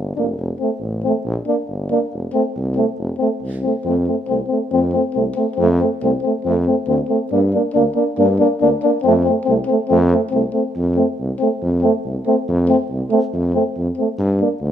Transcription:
Already playing: tuba G1
0.16 tuba F1, euphonium A#3 D4
0.38 tuba F1
0.59 euphonium A3 C4
0.80 tuba A1
1.03 euphonium A3 C4
1.25 tuba A#1
1.46 euphonium A#3 D4
1.68 tuba G1
1.91 euphonium A#3 D4
2.13 tuba F1
2.33 euphonium A3 C4
2.56 tuba C2
2.75 euphonium A3 C4
2.98 tuba F1
3.18 euphonium A3 C4
3.42 tuba C2
3.62 euphonium A3 C4
3.84 tuba F2, euphonium A3 C4
4.06 euphonium A3 C4
4.27 tuba C2, euphonium A3 C4
4.48 euphonium A3 C4
4.71 tuba F2, euphonium A3 C4
4.93 euphonium A3 C4
5.14 tuba C2, euphonium A3 C4
5.35 euphonium A3 C4
5.55 tuba F2, euphonium C4
5.61 euphonium A3
5.80 euphonium A3 C4
6.02 tuba C2, euphonium A3 C4
6.22 euphonium A3 C4
6.44 tuba F2, euphonium A3 C4
6.66 euphonium A3 C4
6.87 tuba D2, euphonium A3 C4
7.08 euphonium A3 C4
7.31 tuba G2, euphonium A#3 D4
7.54 euphonium A#3 D4
7.73 tuba D2, euphonium A#3 D4
7.95 euphonium A#3 D4
8.17 tuba G2, euphonium A#3 D4
8.39 euphonium A#3 D4
8.61 tuba D2, euphonium A#3 D4
8.82 euphonium A#3 D4
9.03 tuba F2, euphonium A3 C4
9.23 euphonium C4
9.28 euphonium A3
9.45 tuba C2, euphonium A3 C4
9.66 euphonium C4
9.70 euphonium A3
9.88 tuba F2, euphonium A3 C4
10.10 euphonium A3 C4
10.30 tuba C2, euphonium A3 C4
10.53 euphonium A3 C4
10.76 tuba F2
10.96 euphonium A3 C4
11.20 tuba C2
11.39 euphonium A3 C4
11.62 tuba F2
11.82 euphonium A3 C4
12.05 tuba C2
12.26 euphonium A3 C4
12.48 tuba F2
12.68 euphonium A3 C4
12.90 tuba C2
13.10 euphonium A3 C4
13.33 tuba F2
13.54 euphonium A3 C4
13.77 tuba F2
13.96 euphonium A3 C4
14.18 tuba G2
14.40 euphonium A#3 D4
14.61 tuba D2

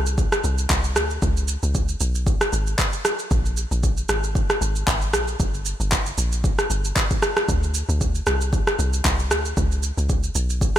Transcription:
Already playing: log drum bass C2
0.06 shaker
0.18 kick, shaker
0.32 cross-stick, shaker
0.44 log drum bass C2, shaker
0.58 shaker
0.70 log drum bass C2, kick, clap, shaker
0.84 shaker
0.96 log drum bass D2, cross-stick, shaker
1.10 shaker
1.22 log drum bass C#2, kick, shaker
1.37 shaker
1.48 shaker
1.63 log drum bass C#2, shaker
1.75 kick, shaker
1.88 shaker
2.00 log drum bass B1, shaker
2.15 shaker
2.27 kick, shaker
2.41 cross-stick, shaker
2.53 log drum bass G#1, shaker
2.67 shaker
2.79 kick, clap, shaker
2.93 shaker
3.05 cross-stick, shaker
3.19 shaker
3.31 log drum bass A#1, kick, shaker
3.46 shaker
3.57 shaker
3.71 log drum bass A#1, shaker
3.83 kick, shaker
3.97 shaker
4.09 log drum bass G#1, cross-stick, shaker
4.24 shaker
4.35 kick, shaker
4.50 cross-stick, shaker
4.61 log drum bass G#1, shaker
4.76 shaker
4.87 log drum bass G#1, kick, clap, shaker
5.01 shaker
5.13 log drum bass A#1, cross-stick, shaker
5.28 shaker
5.40 log drum bass G1, kick, shaker
5.54 shaker
5.65 shaker
5.80 log drum bass G1, shaker
5.92 kick, clap, shaker
6.06 shaker
6.18 log drum bass A#1, shaker
6.32 shaker
6.44 kick, shaker
6.59 cross-stick, shaker
6.70 log drum bass G1, shaker
6.84 shaker
6.96 kick, clap, shaker
7.10 kick, shaker
7.22 cross-stick, shaker
7.37 cross-stick, shaker
7.49 log drum bass D2, kick, shaker
7.63 shaker
7.74 shaker
7.89 log drum bass D2, shaker
8.01 kick, shaker
8.15 shaker
8.27 log drum bass C2, cross-stick, shaker
8.41 shaker
8.53 kick, shaker
8.67 cross-stick, shaker
8.79 log drum bass C2, shaker
8.93 shaker
9.05 log drum bass C2, kick, clap, shaker
9.19 shaker
9.31 log drum bass D2, cross-stick, shaker
9.45 shaker
9.57 log drum bass C#2, kick, shaker
9.72 shaker
9.83 shaker
9.98 log drum bass C#2, shaker
10.09 kick, shaker
10.23 shaker
10.35 log drum bass B1, shaker
10.50 shaker
10.61 kick, shaker

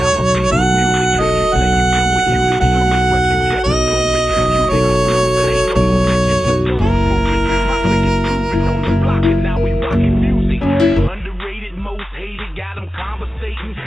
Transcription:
Already playing: steel-string acoustic guitar F#4 A4, harmonica C#5
0.15 upright bass B1, steel-string acoustic guitar F#4
0.50 upright bass B1, steel-string acoustic guitar B2 A4, harmonica F#5
0.86 steel-string acoustic guitar F#4
1.20 steel-string acoustic guitar A4, harmonica D#5
1.53 upright bass B1, steel-string acoustic guitar F#3, harmonica F#5
2.26 upright bass B1, steel-string acoustic guitar F#4
2.60 upright bass B1, steel-string acoustic guitar B2 A4, harmonica F#5
2.94 steel-string acoustic guitar F#4
3.30 steel-string acoustic guitar A4
3.64 upright bass B1, steel-string acoustic guitar F#3, harmonica D#5
4.36 upright bass B1, steel-string acoustic guitar F#4
4.69 upright bass B1, steel-string acoustic guitar B2 A4, harmonica C#5
5.05 steel-string acoustic guitar F#4
5.43 steel-string acoustic guitar A4
5.75 upright bass B1, steel-string acoustic guitar F#3, harmonica C#5
6.44 upright bass B1, steel-string acoustic guitar F#4
6.79 upright bass F#1, steel-string acoustic guitar F#2 E4, harmonica A#4
7.15 steel-string acoustic guitar E4
7.49 steel-string acoustic guitar E4
7.84 upright bass F#1, steel-string acoustic guitar F#3
8.52 upright bass F#1, steel-string acoustic guitar E4
8.87 upright bass F#1, steel-string acoustic guitar F#2 E4
9.23 steel-string acoustic guitar E4
9.56 steel-string acoustic guitar A#4
9.90 upright bass F#1, steel-string acoustic guitar F#3
10.61 upright bass F#1, steel-string acoustic guitar C#4
10.80 steel-string acoustic guitar E4
10.96 upright bass F#1, steel-string acoustic guitar F#2 A#4

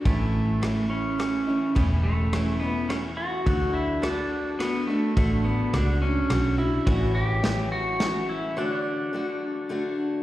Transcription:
0.05 fingered electric bass A1, steel-string acoustic guitar A2 E3 A3 C#4 E4, pedal steel guitar A3, kick, ride
0.62 steel-string acoustic guitar E3 A3 C#4 E4, cross-stick, ride
0.90 pedal steel guitar C#4
1.18 steel-string acoustic guitar E3 A3 C#4 E4, cross-stick, ride
1.47 steel-string acoustic guitar A3 C#4 E4
1.75 fingered electric bass E1, steel-string acoustic guitar A2 E3 A3 C#4 E4, pedal steel guitar B3, kick, ride
2.03 pedal steel guitar A3
2.33 steel-string acoustic guitar E3 A3 C#4 E4, cross-stick, ride
2.60 steel-string acoustic guitar A3 C#4 E4, pedal steel guitar B3
2.89 steel-string acoustic guitar E3 A3 C#4 E4, pedal steel guitar C#4, cross-stick, ride
3.17 pedal steel guitar F#4
3.46 fingered electric bass D2, steel-string acoustic guitar D3 A3 D4 F#4, pedal steel guitar A4 F#5, kick, ride
3.73 pedal steel guitar E4
4.02 steel-string acoustic guitar D3 A3 D4 F#4, pedal steel guitar D4, cross-stick, ride
4.59 steel-string acoustic guitar D3 A3 D4 F#4, pedal steel guitar B3, cross-stick, ride
4.87 pedal steel guitar A3, steel-string acoustic guitar A3 D4 F#4
5.17 fingered electric bass A1, steel-string acoustic guitar D3 A3 D4 F#4, pedal steel guitar A3, kick, ride
5.44 pedal steel guitar B3
5.73 fingered electric bass C#2, steel-string acoustic guitar D3 A3 D4 F#4, pedal steel guitar D4, cross-stick, ride
6.02 steel-string acoustic guitar A3 D4 F#4, pedal steel guitar C#4
6.29 fingered electric bass B1, steel-string acoustic guitar D3 A3 D4 F#4, cross-stick, ride
6.58 steel-string acoustic guitar A3 D4 F#4, pedal steel guitar E4
6.86 fingered electric bass A1, steel-string acoustic guitar A2 E3 A3 C#4 E4, pedal steel guitar F#4 D5 E5, kick, ride
7.07 pedal steel guitar C#5
7.15 pedal steel guitar G4
7.43 steel-string acoustic guitar E3 A3 C#4 E4, snare, ride
7.72 pedal steel guitar F#4
8.00 steel-string acoustic guitar E3 A3 C#4 E4, snare, ride
8.29 pedal steel guitar E4
8.56 steel-string acoustic guitar D3 A3 D4 F#4, pedal steel guitar D4 C#5 F#5
8.77 pedal steel guitar D5
9.13 steel-string acoustic guitar D3 A3 D4 F#4
9.69 steel-string acoustic guitar D3 A3 D4 F#4

